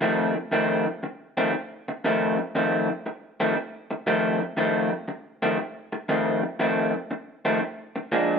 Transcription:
0.01 clean electric guitar F2 D#3 A3 C4
0.36 muted clean electric guitar stroke
0.52 clean electric guitar F2 D#3 A3 C4
0.87 muted clean electric guitar stroke
1.03 muted clean electric guitar stroke
1.37 clean electric guitar F2 D#3 A3 C4
1.54 muted clean electric guitar stroke
1.88 muted clean electric guitar stroke
2.04 clean electric guitar F2 D#3 A3 C4
2.39 muted clean electric guitar stroke
2.55 clean electric guitar F2 D#3 A3 C4
2.90 muted clean electric guitar stroke
3.06 muted clean electric guitar stroke
3.40 clean electric guitar F2 D#3 A3 C4
3.57 muted clean electric guitar stroke
3.91 muted clean electric guitar stroke
4.07 clean electric guitar F2 D#3 A3 C4
4.41 muted clean electric guitar stroke
4.57 clean electric guitar F2 D#3 A3 C4
4.91 muted clean electric guitar stroke
5.08 muted clean electric guitar stroke
5.42 clean electric guitar F2 D#3 A3 C4
5.59 muted clean electric guitar stroke
5.92 muted clean electric guitar stroke
6.09 clean electric guitar F2 D#3 A3 C4
6.43 muted clean electric guitar stroke
6.59 clean electric guitar F2 D#3 A3 C4
6.94 muted clean electric guitar stroke
7.11 muted clean electric guitar stroke
7.45 clean electric guitar F2 D#3 A3 C4
7.61 muted clean electric guitar stroke
7.96 muted clean electric guitar stroke
8.12 clean electric guitar A#2 F3 G#3 D4

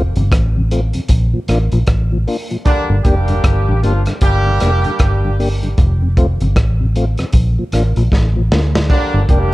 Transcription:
Already playing: fingered electric bass F1
0.16 fingered electric bass G1, tonewheel organ F2 C3, closed hi-hat
0.32 fingered electric bass A1, kick, cross-stick, closed hi-hat
0.56 tonewheel organ F2 C3
0.71 tonewheel organ A3 C4 F4, closed hi-hat
0.93 tonewheel organ F2 C3, closed hi-hat
1.08 fingered electric bass A#1, kick, closed hi-hat
1.33 tonewheel organ A#2 F3
1.48 fingered electric bass A1, tonewheel organ A#3 D4 F4, cross-stick, closed hi-hat
1.72 fingered electric bass A#1, tonewheel organ A#2 F3, closed hi-hat
1.87 fingered electric bass A1, kick, cross-stick, closed hi-hat
2.12 tonewheel organ A#2 F3
2.27 tonewheel organ A#3 D4 F4, open hi-hat
2.51 tonewheel organ A#2 F3, closed hi-hat
2.65 horn section D3 G3 A#3 D4, kick, closed hi-hat
2.89 fingered electric bass G1, tonewheel organ G2 D3
3.04 fingered electric bass F1, horn section G3 A#3 D4 G4, tonewheel organ A#3 D4 G4, kick, closed hi-hat
3.28 tonewheel organ G2 D3, closed hi-hat
3.44 fingered electric bass G1, kick, cross-stick, closed hi-hat
3.68 fingered electric bass A1, tonewheel organ G2 D3
3.83 fingered electric bass G1, horn section F3 A#3 D4 F4, tonewheel organ A#3 D4 G4, closed hi-hat
4.06 tonewheel organ G2 D3, cross-stick, closed hi-hat
4.21 fingered electric bass G1, horn section G3 A#3 D4 G4, kick, closed hi-hat
4.46 tonewheel organ G2 D3
4.60 fingered electric bass F1, tonewheel organ A#3 D4 G4, cross-stick, closed hi-hat
4.84 tonewheel organ G2 D3, closed hi-hat
4.99 fingered electric bass G1, kick, cross-stick, closed hi-hat
5.24 tonewheel organ G2 D3
5.39 tonewheel organ A#3 D4 G4, open hi-hat
5.63 tonewheel organ G2 D3, closed hi-hat
5.78 fingered electric bass F1, kick, closed hi-hat
6.02 tonewheel organ F2 C3
6.17 tonewheel organ A3 C4 F4, kick, closed hi-hat
6.40 fingered electric bass G1, tonewheel organ F2 C3, closed hi-hat
6.56 fingered electric bass A1, kick, cross-stick, closed hi-hat
6.81 tonewheel organ F2 C3
6.96 tonewheel organ A3 C4 F4, closed hi-hat
7.18 tonewheel organ F2 C3, cross-stick, closed hi-hat
7.33 fingered electric bass A#1, kick, closed hi-hat
7.59 tonewheel organ A#2 F3
7.72 fingered electric bass A1, tonewheel organ A#3 D4 F4, cross-stick, closed hi-hat
7.96 fingered electric bass A#1, tonewheel organ A#2 F3, closed hi-hat
8.12 fingered electric bass A1, kick, snare
8.36 tonewheel organ A#2 F3
8.52 fingered electric bass D2, tonewheel organ A#3 D4 F4, snare
8.75 tonewheel organ A#2 F3, snare
8.90 horn section D3 G3 A#3 D4, kick, crash
9.14 fingered electric bass G1, tonewheel organ G2 D3
9.29 fingered electric bass F1, horn section G3 A#3 D4 G4, tonewheel organ A#3 D4 G4, kick, closed hi-hat

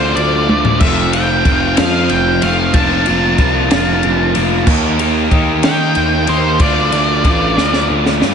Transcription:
Already playing: picked electric bass D2, overdriven electric guitar D3 A3 D4 F4, lead electric guitar C5
0.15 picked electric bass D2, lead electric guitar D5, ride
0.49 picked electric bass D2, overdriven electric guitar D3 A3 D4 F4, high tom
0.65 floor tom
0.80 picked electric bass F1, overdriven electric guitar F3 A3 C4 F4, lead electric guitar E5, kick, crash
1.13 overdriven electric guitar F3 A3 C4 F4, lead electric guitar G5, ride
1.45 picked electric bass F1, overdriven electric guitar F3 A3 C4 F4, kick, ride
1.77 picked electric bass F2, overdriven electric guitar F3 A3 C4 F4, lead electric guitar F5, snare, ride
2.09 picked electric bass F1, lead electric guitar G5, ride
2.42 picked electric bass F1, overdriven electric guitar F3 A3 C4 F4, lead electric guitar F5, ride
2.74 picked electric bass F1, overdriven electric guitar F3 A#3 D4 F4, lead electric guitar A5, kick, ride
3.06 picked electric bass F1, overdriven electric guitar F3 A#3 D4 F4, ride
3.38 picked electric bass C2, overdriven electric guitar F3 A#3 D4 F4, kick, ride
3.71 picked electric bass F1, overdriven electric guitar F3 A#3 D4 F4, snare, ride
4.03 picked electric bass F1, ride
4.35 picked electric bass F1, overdriven electric guitar F3 A#3 D4 F4, ride
4.67 picked electric bass D#2, overdriven electric guitar D#3 A#3 D#4 G4, kick, crash
4.99 overdriven electric guitar D#3 A#3 D#4 G4, ride
5.31 picked electric bass D#2, overdriven electric guitar D#3 A#3 D#4 G4, kick, ride
5.63 overdriven electric guitar D#3 A#3 D#4 G4, picked electric bass D#3, lead electric guitar G5, snare, ride
5.95 picked electric bass D#2, ride
6.27 picked electric bass D#2, overdriven electric guitar D#3 A#3 D#4 G4, lead electric guitar C5, ride
6.60 picked electric bass D2, overdriven electric guitar D3 A3 D4 F4, lead electric guitar D5, kick, ride
6.92 picked electric bass D2, overdriven electric guitar D3 A3 D4 F4, ride
7.24 picked electric bass A1, overdriven electric guitar D3 A3 D4 F4, kick, ride
7.57 picked electric bass D2, overdriven electric guitar D3 A3 D4 F4, snare
7.73 snare
7.90 picked electric bass D2
8.06 snare
8.20 picked electric bass G2, overdriven electric guitar D3 A3 D4 F4, snare

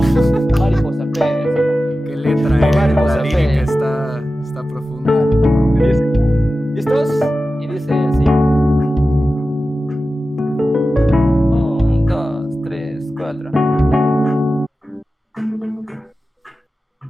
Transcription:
Already playing: fretless electric bass B1, tine electric piano D3 A3 C#4 E4
0.15 felt piano B4
0.49 fretless electric bass A1
1.21 felt piano D5
1.45 felt piano B4
1.56 felt piano B4
2.25 tine electric piano D3 A3 C#4 E4
2.49 fretless electric bass C#2
2.59 fretless electric bass D2, tine electric piano C#3 D3 A3 F#4, felt piano D5
2.97 felt piano D5
3.32 fretless electric bass C#2
3.68 felt piano A4
5.05 tine electric piano D3 A3 C#4 A4
5.32 fretless electric bass A1
5.43 fretless electric bass B1, tine electric piano D3 A3 C#4 E4
5.80 felt piano B4
6.14 fretless electric bass A1
6.87 felt piano A4
7.09 felt piano A4
7.21 felt piano D5
7.89 tine electric piano D3 A3 C#4 F#4
8.14 fretless electric bass C#2
8.25 fretless electric bass D2, tine electric piano D3 A3 C#4 F#4
8.97 fretless electric bass C#2
10.38 tine electric piano A3 F#4
10.59 tine electric piano C#4 A4
10.74 tine electric piano D4 B4
10.96 fretless electric bass A1, tine electric piano E4 C#5
11.09 fretless electric bass B1, tine electric piano D3 A3 C#4
11.13 tine electric piano E4
11.79 fretless electric bass A1
13.53 tine electric piano D3 A3 C#4 F#4
13.79 fretless electric bass C#2
13.91 tine electric piano D3 A3 C#4 F#4

